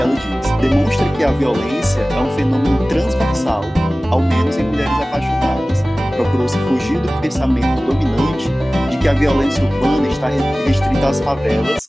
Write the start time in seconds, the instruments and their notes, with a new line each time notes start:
Already playing: steel-string acoustic guitar C3, five-string banjo C4 E4 G4
0.03 five-string banjo G3, steel-string acoustic guitar C4 E4, fiddle F5
0.15 upright bass B1, steel-string acoustic guitar B2, five-string banjo G4, fiddle E5
0.32 five-string banjo C4, fiddle G4
0.44 upright bass A1, steel-string acoustic guitar A2, mandolin C4 E4 C5 G5, five-string banjo E4, fiddle C5
0.59 five-string banjo G3, fiddle E5
0.71 upright bass G1, steel-string acoustic guitar G2, five-string banjo G3, fiddle D5
0.87 five-string banjo G4, fiddle B4
0.98 steel-string acoustic guitar D3 G3 B3 G4, mandolin B3 G4 D5 G5, five-string banjo B3, fiddle G4
1.14 steel-string acoustic guitar B3 G4, five-string banjo D4, fiddle A4
1.26 upright bass D2, steel-string acoustic guitar D3, five-string banjo G4, fiddle B4
1.41 five-string banjo D4, fiddle C5
1.54 steel-string acoustic guitar D3 G3 B3 G4, five-string banjo G3, mandolin B3 G4 D5 G5, fiddle D5
1.69 steel-string acoustic guitar B3 G4, five-string banjo G4, fiddle D#5
1.82 upright bass G1, steel-string acoustic guitar G2, five-string banjo B3, fiddle D5
1.97 five-string banjo D4, fiddle C5
2.10 steel-string acoustic guitar D3 G3 B3 G4, mandolin B3 G4 D5 G5, five-string banjo B3, fiddle B4
2.25 five-string banjo G3, fiddle A4
2.37 upright bass A1, steel-string acoustic guitar D3, five-string banjo G4, fiddle B4
2.53 five-string banjo B3, fiddle D4
2.65 upright bass B1, steel-string acoustic guitar D3 G3 B3 G4, mandolin B3 G4 D5 G5, five-string banjo D4, fiddle G4
2.80 five-string banjo G3, steel-string acoustic guitar B3 G4, fiddle B4
2.92 upright bass C2, steel-string acoustic guitar C3, five-string banjo G3, fiddle C5
3.07 five-string banjo E4
3.20 steel-string acoustic guitar E3 G3 C4 E4, mandolin C4 E4 C5 G5, five-string banjo G4
3.35 five-string banjo C4, steel-string acoustic guitar C4 E4
3.47 upright bass D2, steel-string acoustic guitar G2, five-string banjo E4
3.62 five-string banjo G4
3.75 upright bass E2, steel-string acoustic guitar E3 G3 C4 E4, five-string banjo G3, mandolin C4 E4 C5 G5
3.90 steel-string acoustic guitar C4 E4, five-string banjo G4
4.03 steel-string acoustic guitar F2, upright bass F2, five-string banjo A3
4.18 five-string banjo F4, fiddle F5
4.30 steel-string acoustic guitar F3 A3 C4 F4, mandolin C4 F4 C5 A5, five-string banjo G4, fiddle E5
4.46 five-string banjo C4, fiddle D5
4.59 upright bass C2, steel-string acoustic guitar A2, five-string banjo F4, fiddle C5
4.73 five-string banjo G4, fiddle E5
4.86 steel-string acoustic guitar B2, five-string banjo A3, mandolin C4 F4 C5 A5, fiddle A5
5.01 five-string banjo G4, fiddle F#5
5.14 upright bass C2, steel-string acoustic guitar C3, five-string banjo G3, fiddle G5
5.29 five-string banjo G4
5.41 steel-string acoustic guitar E3 G3 C4 E4, mandolin C4 E4 C5 G5, five-string banjo C4, fiddle D5
5.56 steel-string acoustic guitar C4 E4, five-string banjo E4, fiddle B4
5.69 upright bass G1, steel-string acoustic guitar B2, five-string banjo G4, fiddle C5
5.84 fiddle E4, five-string banjo E4
5.97 steel-string acoustic guitar A2, five-string banjo G3, mandolin C4 E4 C5 G5, fiddle G4
6.12 five-string banjo G4, fiddle C5
6.24 upright bass G1, steel-string acoustic guitar G2, five-string banjo B3, fiddle B4
6.40 five-string banjo D4
6.52 steel-string acoustic guitar D3 G3 B3 G4, mandolin B3 G4 D5 G5, five-string banjo B3
6.67 five-string banjo G3, steel-string acoustic guitar B3 G4
6.80 upright bass D2, steel-string acoustic guitar A2, five-string banjo G4
6.95 five-string banjo B3
7.07 steel-string acoustic guitar B2, mandolin B3 G4 D5 G5, five-string banjo D4
7.22 five-string banjo G3
7.35 upright bass C2, steel-string acoustic guitar C3, five-string banjo G3
7.50 five-string banjo E4
7.62 steel-string acoustic guitar E3 G3 C4 E4, mandolin C4 E4 C5 G5, five-string banjo G4
7.77 five-string banjo C4, steel-string acoustic guitar C4 E4, fiddle F#4
7.90 upright bass G1, steel-string acoustic guitar G2, five-string banjo E4, fiddle G4
8.05 five-string banjo G4, fiddle G#4
8.17 steel-string acoustic guitar E3 G3 C4 E4, five-string banjo G3, mandolin C4 E4 C5 G5, fiddle A4
8.32 steel-string acoustic guitar C4 E4, five-string banjo G4, fiddle B4
8.45 upright bass C2, steel-string acoustic guitar C3, five-string banjo C4, fiddle C5
8.60 five-string banjo E4, fiddle D5
8.73 steel-string acoustic guitar E3 G3 C4 E4, mandolin C4 E4 C5 G5, five-string banjo G4, fiddle E5
8.88 five-string banjo G3, steel-string acoustic guitar C4 E4, fiddle F5
9.01 upright bass G1, steel-string acoustic guitar G2, five-string banjo E4, fiddle E5
9.16 fiddle G4, five-string banjo G4
9.28 steel-string acoustic guitar E3 G3 C4 E4, five-string banjo G3, mandolin C4 E4 C5 G5, fiddle C5
9.43 steel-string acoustic guitar C4 E4, five-string banjo E4, fiddle E5
9.55 upright bass G1, steel-string acoustic guitar G2, five-string banjo G3, fiddle D5
9.71 five-string banjo G4, fiddle B4
9.82 steel-string acoustic guitar D3 G3 B3 G4, five-string banjo B3, mandolin B3 G4 D5 G5, fiddle G4
9.97 steel-string acoustic guitar B3 G4, five-string banjo D4, fiddle A4
10.11 upright bass D2, steel-string acoustic guitar D3, five-string banjo G4, fiddle B4
10.26 five-string banjo D4, fiddle C5
10.38 steel-string acoustic guitar D3 G3 B3 G4, five-string banjo G3, mandolin B3 G4 D5 G5, fiddle D5
10.53 steel-string acoustic guitar B3 G4, five-string banjo G4, fiddle D#5
10.66 upright bass G1, steel-string acoustic guitar G2, five-string banjo G3, fiddle D5
10.81 five-string banjo G4, fiddle G5
10.94 steel-string acoustic guitar D3 G3 B3 G4, mandolin B3 G4 D5 G5, five-string banjo B3, fiddle C5
11.09 five-string banjo D4, fiddle A#4
11.22 upright bass D2, steel-string acoustic guitar D3, five-string banjo G4, fiddle B4
11.36 five-string banjo D4, fiddle C5
11.48 steel-string acoustic guitar D3 G3 B3 G4, five-string banjo G3, mandolin B3 G4 D5 G5, fiddle D5
11.63 steel-string acoustic guitar B3 G4, five-string banjo G4, fiddle E5
11.76 fiddle D5